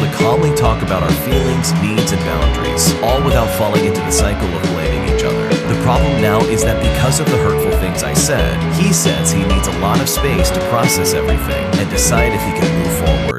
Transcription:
Already playing: D3 E3 F#3 A3 D4 F#4 C#5
0.20 D3 F#3 A3 D4 F#4 A4, snare, ride
0.31 D2
0.42 A3 D4 F#4, ride
0.53 A1
0.64 F#3 A3 D4 F#4 E5, kick, ride
0.86 A3 D4 F#4 C#5, ride
0.98 D2
1.09 snare, ride
1.30 E2 E3 B3 D4 G#4 B4, kick, crash
1.52 E3 B3 D4 G#4
1.63 E2, snare
1.75 snare, ride
1.96 E3 B3 D4 G#4 B4, snare, ride
2.08 E2
2.19 B3 D4 G#4, ride
2.30 B1
2.40 E3 B3 D4 G#4 D5, kick, ride
2.63 B3 D4 G#4 B4, ride
2.75 E2
2.86 snare, ride
3.07 B3 D4 G#4 D5, kick, ride
3.19 E2
3.31 F#2 F#3 A3 C#4 F#4 C#5, kick, crash
3.40 F#2, snare
3.52 snare, ride
3.74 F#3 A3 C#4 F#4 A4, snare, ride
3.86 F#2
3.96 A3 C#4 F#4, ride
4.08 C#2
4.18 F#3 A3 C#4 F#4 E5, kick, ride
4.40 A3 C#4 F#4 C#5, ride
4.51 F#2
4.64 snare, ride
4.85 A3 C#4 F#4 B4, kick, ride
4.97 F#2
5.06 A1 A2 E3 A3 C#4 E4 A4, kick, ride
5.19 A1, snare
5.30 ride
5.50 A2 E3 A3 C#4 E4 B4, snare, ride
5.63 A1
5.72 A3 C#4 E4, ride
5.84 E2
5.95 E3 A3 C#4 E4 C#5, kick, ride
6.18 A3 C#4 E4 A4, ride
6.29 A1
6.40 B1, snare, ride
6.61 C#2 A3 C#4 E4 C#5, kick, ride
6.83 D2 D3 A3 D4 F#4 C#5, kick, crash
6.95 D2, snare
7.05 snare, ride
7.27 D3 A3 D4 F#4 A4, snare, ride
7.38 D2
7.49 A3 D4 F#4, ride
7.60 A1
7.72 D3 A3 D4 F#4 E5, kick, ride
7.95 A3 D4 F#4 C#5, ride
8.05 D2
8.17 snare, ride
8.38 E2 E3 B3 D4 G#4 B4, kick, ride
8.61 E3 B3 D4 G#4, ride
8.72 E2, snare
8.84 snare, ride
9.05 E3 B3 D4 G#4 B4, snare, ride
9.16 E2
9.27 B3 D4 G#4, ride
9.39 B1
9.50 E3 B3 D4 G#4 D5, kick, ride
9.72 B3 D4 G#4 B4, ride
9.83 E2
9.94 snare, ride
10.17 B3 D4 G#4 D5, kick, ride
10.27 E2
10.38 F#2 F#3 A3 C#4 F#4 C#5, kick, crash
10.49 F#2, snare
10.61 ride
10.83 F#3 A3 C#4 F#4 A4, snare, ride
10.95 F#2
11.05 A3 C#4 F#4, ride
11.17 C#2
11.28 F#3 A3 C#4 F#4 E5, kick, ride
11.50 A3 C#4 F#4 C#5, ride
11.61 F#2
11.73 snare, ride
11.94 A3 C#4 F#4 B4, kick, ride
12.05 E2
12.17 A1 A2 E3 A3 C#4 E4 A4, kick, ride
12.28 A1, snare
12.40 snare, ride
12.61 A2 E3 A3 C#4 E4 B4, snare, ride
12.72 A1
12.83 A3 C#4 E4, ride
12.94 E2
13.05 E3 A3 C#4 E4 C#5, kick, ride
13.28 E4

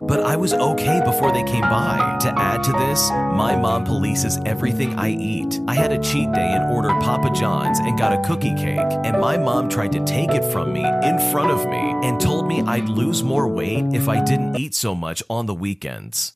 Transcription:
Already playing: G#2 D#3 B3 G#4 D#5
0.14 D#4 G#4 D#5
0.51 B3 G#4 F5
0.87 A#4 F#5
0.91 F5
1.00 A#4 F#5
1.23 C#2 C#5 A#5
1.62 A#2 G#5 F6
1.99 C#3 F#5 D#6
2.36 C#2 F5 C#6
2.74 G#2 C#5 A#5
3.10 C#3 B4 G#5
3.48 F#2 A#4 F#5
3.88 C#3
4.24 F#3
4.62 A2
5.02 E3
5.40 C#4
5.77 D2 A4 E5
6.18 A2
6.33 F#5
6.52 F#5
6.56 D3
6.89 B5
6.96 A3
7.32 F#3
7.65 A2 A5
8.03 B4 G5
8.07 G2
8.42 D3
8.77 B3 E5
9.14 G4 D5
9.53 D4
9.91 D3
10.28 B2 A4 E5
10.67 F#3
10.84 F#5
11.03 D4 F#5
11.44 F#4 D5 B5
11.82 D4
12.20 F#3
12.57 A2
12.98 E3
13.37 A3
13.75 C#3
14.15 G#3 F#5
14.54 B3 D#5

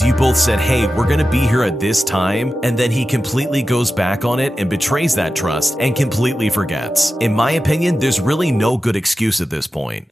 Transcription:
Already playing: D#2 F3 D4 D#4 G4 D5
0.83 C5
1.05 D#2 A#4
1.69 D#3 C4 D4 G4 A#4
2.11 A4
2.33 A#4
2.55 C5
3.40 F3 D4 A4 D5
4.91 D#5
5.12 D#3 C4 G4 A#4
5.55 A4
5.77 A#4
5.97 C5
6.83 F3 D#4 G4 D5
7.68 C5
7.91 A#4
8.54 D#3 C4 G4 A#4

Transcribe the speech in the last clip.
You both said, hey, we're going to be here at this time. And then he completely goes back on it and betrays that trust and completely forgets. In my opinion, there's really no good excuse at this point.